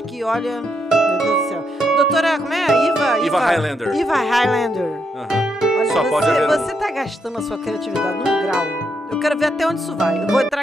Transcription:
<<
  \new Staff \with { instrumentName = "Resonator guitar played with a steel bar" } { \time 12/8 \key e \mixolydian \tempo 4. = 68 r4. e''8 cis''4 cis''4. e''8 d''4 | r2. g'8 a'8 b'8 e''4.~ | e''4. b'8 g'8 b'8 r2 e''8 d''8 | }
  \new Staff \with { instrumentName = "Steel-string acoustic guitar" } { \time 12/8 \key e \mixolydian << { gis'8 d'8 e'8 gis'8 d'4. d'8 e'8 gis'8 d'4 | r8 g'8 a'8 a'8 g'4. g'8 a'8 a'8 g'4 | r8 d'8 e'8 gis'8 d'4. d'8 e'2 | } \\ { e4 r8 e4 r8 e4 r8 e4 r8 | a,4 r8 a,4 r8 a,4 r8 a,4 r8 | e4 r8 e4 r8 e4 r8 e8 fis8 gis8 | } >> }
>>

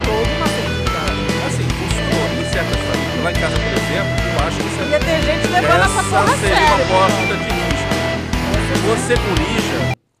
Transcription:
<<
  \new Staff \with { instrumentName = "Lead electric guitar" } { \time 4/4 \key e \minor \tempo 4 = 145 d''4. b'8 a'8 b'4 r8 | \tuplet 3/2 { r4 d''8 e''8 d''8 d''8 e''8 d''8 d''8 e''8 d''8 d''8 } | \tuplet 3/2 { e''8 d''8 e''8~ } e''4.~ e''16 r8. b'8 | d''4 b'8 a'8 g'8 r4 e''16 g''16 |
e''16 e''16 g''16 e''16 e''16 g''16 e''16 e''16 g''16 e''16 e''4 r8 | r2. r8 e''16 g''16 | }
  \new Staff \with { instrumentName = "Distorted electric guitar" } { \clef bass \time 4/4 \key e \minor <e, b, e>8 <a, e a>4 <e, b,>8 <ais, f ais>8 <g, d g>8 <e, b, e>8 <e, b,>8 | <e, b, e>8 <a, e a>4 <e, b,>8 <ais, f ais>8 <g, d g>8 <e, b, e>8 <e, b,>8 | <e, b, e>8 <a, e a>4 <e, b,>8 <ais, f ais>8 <g, d g>8 <e, b, e>8 <e, b,>8 | <e, b, e>8 <a, e a>4 <e, b,>8 <g, d g>4 <e, b, e>8 <a, e a>8 |
<e, b, e>8 <a, e a>4 <e, b,>8 <ais, f ais>8 <g, d g>8 <e, b, e>8 <e, b,>8 | <e, b, e>8 <a, e a>4 <e, b,>8 <ais, f ais>8 <g, d g>8 <e, b, e>8 <e, b,>8 | }
  \new Staff \with { instrumentName = "Overdriven electric guitar" } { \clef bass \time 4/4 \key e \minor <e, b, e>8 <a, e a>4 <e, b,>8 <ais, f ais>8 <g, d g>8 <e, b, e>8 <e, b,>8 | <e, b, e>8 <a, e a>4 <e, b,>8 <ais, f ais>8 <g, d g>8 <e, b, e>8 <e, b,>8 | <e, b, e>8 <a, e a>4 <e, b,>8 <ais, f ais>8 <g, d g>8 <e, b, e>8 <e, b,>8 | <e, b, e>8 <a, e a>4 <e, b,>8 <g, d g>4 <e, b, e>8 <a, e a>8 |
<e, b, e>8 <a, e a>4 <e, b,>8 <ais, f ais>8 <g, d g>8 <e, b, e>8 <e, b,>8 | <e, b, e>8 <a, e a>4 <e, b,>8 <ais, f ais>8 <g, d g>8 <e, b, e>8 <e, b,>8 | }
  \new Staff \with { instrumentName = "Overdriven electric guitar" } { \clef bass \time 4/4 \key e \minor r1 | r1 | r1 | r1 |
<e, b, e>8 <a, e a>4 <e, b,>8 <ais, f ais>8 <g, d g>8 <e, b, e>8 <e, b,>8 | <e, b, e>8 <a, e a>4 <e, b,>8 <ais, f ais>8 <g, d g>8 <e, b, e>8 <e, b,>8 | }
  \new Staff \with { instrumentName = "Picked electric bass" } { \clef bass \time 4/4 \key e \minor e,,8 a,,4 e,,8 ais,,8 g,,8 e,,8 e,,8 | e,,8 a,,4 e,,8 ais,,8 g,,8 e,,8 e,,8 | e,,8 a,,4 e,,8 ais,,8 g,,8 e,,8 e,,8 | e,,8 a,,4 e,,8 g,,4 e,,8 a,,8 |
e,,8 a,,4 e,,8 ais,,8 g,,8 e,,8 e,,8 | e,,8 a,,4 e,,8 ais,,8 g,,8 e,,8 e,,8 | }
  \new DrumStaff \with { instrumentName = "Drums" } \drummode { \time 4/4 <hho bd>8 bd8 <hho sn>4 <hho bd>8 bd8 <hho sn>8. sn16 | <hho bd>8 bd8 <hho sn>4 <hho bd>8 bd16 sn16 <hho sn>4 | <cymc bd>8 bd8 <hho sn>4 <hho bd>8 bd16 sn16 <hho sn>4 | <hho bd>8 bd8 <hho sn>4 <hho bd>8. sn16 <hho sn>8 bd8 |
<cymc bd>4 <hho sn>4 <hho bd>8 bd8 <hho sn>4 | <hho bd>8 bd8 <hho sn>4 <hho bd>8 bd8 <hho sn>4 | }
>>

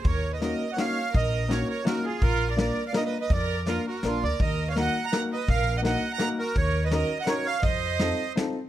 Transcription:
<<
  \new Staff \with { instrumentName = "Accordion" } { \time 3/4 \key ees \minor \tempo 4 = 166 des''8. ees''16 ees''8. ges''16 f''4 | ees''4 des''8 des''8 bes'8 aes'8 | bes'8. d''16 d''8. f''16 \tuplet 3/2 { ees''8 ees''8 ees''8 } | d''4 bes'8 bes'8 f'8 d''8 |
ees''8. f''16 ges''8. bes''8 r16 ees''8 | f''8. ges''16 ges''8. bes''8 r16 bes'8 | des''8. ees''16 ees''8. ges''16 des''8 f''8 | ees''2 r4 | }
  \new Staff \with { instrumentName = "Violin" } { \time 3/4 \key ees \minor bes'8. ces''16 bes'8. ees''16 des''4 | bes'4 bes'8 bes'8 ges'8 f'8 | f'8. bes'16 bes'8. d''16 \tuplet 3/2 { bes'8 ces''8 ces''8 } | bes'4 f'8 ges'8 d'8 bes'8 |
bes'8. des''16 ees''8. ges''8 r16 ces''8 | bes'8. ees''16 ees''8. ges''8 r16 ges'8 | bes'8. ces''16 bes'8. ees''16 bes'8 des''8 | c''2 r4 | }
  \new Staff \with { instrumentName = "Upright piano" } { \time 3/4 \key ees \minor r4 <bes des' ees' ges'>8 r8 <bes des' ees' ges'>8 r8 | r4 <bes des' ees' ges'>8 r8 <bes des' ees' ges'>8 r8 | r4 <bes d' f' bes'>8 r8 <bes d' f' bes'>8 r8 | r4 <bes d' f' bes'>8 r8 <bes d' f' bes'>8 r8 |
r4 <bes ees' ges' bes'>8 r8 <bes ees' ges' bes'>8 r8 | r4 <bes ees' ges' bes'>8 r8 <bes ees' ges' bes'>8 r8 | r4 <des' ees' ges' bes'>8 r8 <des' ees' ges' bes'>8 r8 | r4 <c' ees' f' a'>8 r8 <c' ees' f' a'>8 r8 | }
  \new Staff \with { instrumentName = "Upright bass" } { \clef bass \time 3/4 \key ees \minor ees,2 r4 | bes,,2 r4 | bes,,2 r4 | f,2 bes,,8 d,8 |
ees,2 r4 | bes,,2 r4 | ees,2 r4 | f,2 r4 | }
  \new DrumStaff \with { instrumentName = "Drums" } \drummode { \time 3/4 <hh bd>4 <hh sn>4 <hh sn>4 | <hh bd>4 <hh sn>4 <hh sn>4 | <hh bd>4 <hh sn>4 <hh sn>4 | <hh bd>4 <hh sn>4 <hh sn>4 |
<hh bd>4 <hh sn>4 <hh sn>4 | <hh bd>4 <hh sn>4 <hh sn>4 | <hh bd>4 <hh sn>4 <hh sn>4 | <hh bd>4 <hh sn>4 <hh sn>4 | }
>>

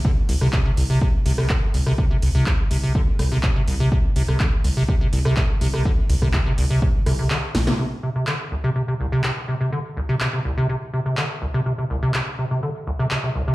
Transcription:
<<
  \new Staff \with { instrumentName = "Acid bass" } { \clef bass \time 4/4 \key d \minor \tempo 4 = 124 d16 r16 c,16 c16 c16 c16 c,16 c16 r8 c16 c16 d16 r16 c,16 c16 | c16 c16 c,16 c16 c16 r16 c16 c16 d16 r16 c,16 c16 c16 c16 c,16 c16 | r8 c16 c16 d16 r16 c,16 c16 c16 c16 c,16 c16 c16 r16 c16 c16 | d16 r16 c,16 c16 c16 c16 c,16 c16 r8 c16 c16 d16 r16 c,16 c16 |
c16 r16 c16 c16 d16 r16 c,16 c16 c16 c16 c,16 c16 c16 r16 c16 c16 | d16 r16 c,16 c16 c16 c16 c,16 c16 c16 r16 c16 c16 d16 r16 c,16 c16 | c16 c16 c,16 c16 c16 r16 c16 c16 d16 r16 c,16 c16 c16 c16 c,16 c16 | }
  \new Staff \with { instrumentName = "Analog synth bass" } { \clef bass \time 4/4 \key d \minor r8 c,16 c,16 r8 c,16 r8. c,16 r8. c,16 r16 | r8 c,16 c,16 r8 c,16 r8. c,16 r8. c,16 r16 | r8 c,16 c,16 r8 c,16 r8. c,16 r8. c,16 r16 | r8 c,16 c,16 r8 c,16 r8. c,16 r8. bes,,16 r16 |
r1 | r1 | r1 | }
  \new DrumStaff \with { instrumentName = "Drums" } \drummode { \time 4/4 bd8 hho16 ss16 <hc bd>8 hho8 bd8 hho16 ss16 <hc bd>8 hho16 ss16 | bd8 hho8 <hc bd>8 hho8 bd8 <hho ss>8 <hc bd>8 hho8 | bd8 hho16 ss16 <hc bd>8 hho8 bd8 hho16 ss16 <hc bd>8 hho16 ss16 | bd8 hho16 <bd ss>16 <hc bd>8 hho8 bd8 <hho ss>8 hc8 <hho sn>16 sn16 |
r4 hc4 r4 hc4 | r4 hc4 r4 hc4 | r4 hc4 r4 hc4 | }
>>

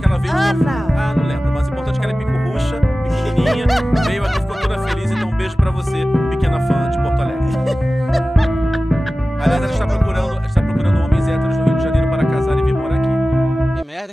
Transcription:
<<
  \new Staff \with { instrumentName = "Clean electric guitar" } { \time 5/4 \key c \major \tempo 4 = 108 g'4 e'8 d'8 e'8 d'8 c'4 c'8 e'8 | d'8 e'8 d'8 d'4 e'8 g'8 g'8 d'8 e'8 | g'4 e'8 d'8 e'8 d'8 c'4 c'8 e'8 | d'8 e'8 d'8 d'4 e'8 g'8 g'8 d'8 e'8 |
g'4 e'8 d'8 e'8 d'8 c'4 c'8 e'8 | }
  \new Staff \with { instrumentName = "Tenor saxophone" } { \time 5/4 \key c \major r8 e'4 d'4. c'8 a4 d'8 | c'4 b4 a16. a32 g2 r8 | r8 g'4 f'4. e'8 c'4 f'8 | e'4 d'4 c'8 a4 r8 d'4 |
e'2 g'4 e'2 | }
  \new Staff \with { instrumentName = "Fretless electric bass" } { \clef bass \time 5/4 \key c \major c,4. c,4 c,16 c,16 r16 c,8. c8 bes,,16 r16 | a,,4. a,,4 a,,16 a,,16 r16 a,,8. a,8 a,,16 r16 | c,4. c,4 c,16 c,16 r16 c,8. c8 c,16 r16 | a,,4. a,,4 a,,16 a,,16 r16 a,,8. a,8 g,16 r16 |
c,4. c,4 c,16 c,16 r16 c,8. c8 c,16 r16 | }
  \new DrumStaff \with { instrumentName = "Drums" } \drummode { \time 5/4 <hh bd>8 hh8 <hh sn>8 <hh bd sn>8 <hh sn>8 hh8 <hh sn>8 hh8 <hh sn>8 hh8 | <hh bd>8 <hh sn>8 <hh sn>8 <hh bd>8 <hh sn>8 hh8 hh8 hh8 hh8 hh8 | <hh bd>8 hh8 <hh sn>8 <hh bd sn>8 <hh sn>8 hh8 <hh sn>8 hh8 hh8 hh8 | <hh bd>8 <hh sn>8 <hh sn>8 <hh sn>8 <hh sn>8 hh8 <hh bd>8 hh8 \tuplet 3/2 { <bd sn>8 sn8 tomfh8 } |
<cymc hh bd>8 hh8 <hh sn>8 <hh bd>8 <hh sn>8 hh8 hh8 hh8 hh8 hh8 | }
>>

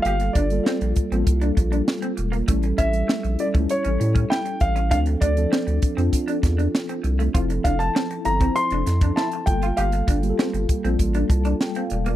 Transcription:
<<
  \new Staff \with { instrumentName = "Grand piano" } { \time 4/4 \key g \dorian \tempo 4 = 99 f''8 d''4 r2 r8 | r8 e''4 d''8 cis''4 g''8 f''8 | f''8 d''4 r2 r8 | r8 f''16 a''8. bes''8 c'''4 a''8 g''8 |
f''4 r2. | }
  \new Staff \with { instrumentName = "Tine electric piano" } { \time 4/4 \key g \dorian << { r1 | r1 | r1 | r1 |
r2 r8 a''8 g''16 f''16 d''8 | } \\ { <g bes f' a'>8 r16 <g bes f' a'>8. r16 <g bes f' a'>4.~ <g bes f' a'>16 r8 | <g cis' e' a'>4~ <g cis' e' a'>16 r16 <g cis' e' a'>16 <g cis' e' g' a'>4.~ <g cis' e' g' a'>16 r8 | <f c' d' a'>8. <f c' d' a'>8. r16 <c' d' f' a'>4.~ <c' d' f' a'>16 r8 | <f c' e' a'>4~ <f c' e' a'>16 r16 <f c' e' a'>16 <f c' e' c''>4.~ <f c' e' c''>16 <g bes f' a'>8~ |
<g bes f' a'>8 r16 <g bes f' g' a'>8. r16 <g bes f' a'>4.~ <g bes f' a'>16 r8 | } >> }
  \new Staff \with { instrumentName = "Clean electric guitar" } { \time 4/4 \key g \dorian g'16 r16 d'16 r16 c'16 r8 c'16 r16 d'16 r16 d'16 r16 c'16 r16 bes16 | a16 r16 cis'16 r16 a16 r8 a16 r16 cis'16 r16 cis'16 e'16 r8 cis'16 | d'16 r16 d'16 r16 c'16 r8 c'16 r16 d'16 r16 d'16 r16 c'16 r16 a16 | f'16 r16 d'16 r16 c'16 r8 c'16 r16 d'16 r16 d'16 e'16 r8 f'16 |
g'16 r16 d'16 r16 c'16 r8 c'16 r16 d'16 r16 d'16 r16 c'16 r16 bes16 | }
  \new Staff \with { instrumentName = "Sub bass" } { \clef bass \time 4/4 \key g \dorian g,,8 g,,8 r16 bes,,16 r16 a,,16 c,8 bes,,8 r8 e,,8 | a,,8 a,,8 r16 bes,,16 r16 cis,16 r16 a,,16 a,8 r8 a,,8 | d,8 d,8 r16 d,16 r16 f,16 r8 e,8 r8 c,8 | f,,8 f,,8 r8 g,,8 r16 f,,16 f,8 r8 g,,8 |
g,,8 g,,8 r16 g,,16 r16 bes,,16 a,,8 c,8 r8 e,,8 | }
  \new DrumStaff \with { instrumentName = "Drums" } \drummode { \time 4/4 hh16 hh16 <hh bd>16 hh16 sn16 hh16 <hh bd>16 hh16 <hh bd>16 hh16 <hh bd>16 hh16 sn16 hh16 hh16 hh16 | <hh bd>16 hh16 <hh bd>16 hh16 sn16 hh16 hh16 <hh bd>16 hh16 hh16 hh16 <hh bd>16 sn16 hh16 <hh bd>16 hh16 | <hh bd>16 hh16 <hh bd>16 hh16 sn16 hh16 <hh bd>16 hh16 <hh bd>16 hh16 <hh bd sn>16 hh16 sn16 hh16 hh16 hh16 | <hh bd>16 hh16 <hh bd>16 hh16 sn16 hh16 hh16 <hh bd>16 hh16 hh16 <hh sn>16 <hh bd>16 sn16 hh16 <hh bd>16 hh16 |
hh16 hh16 <hh bd>16 hh16 sn16 hh16 <hh bd>16 hh16 <hh bd>16 hh16 <hh bd>16 hh16 sn16 hh16 hh16 hh16 | }
>>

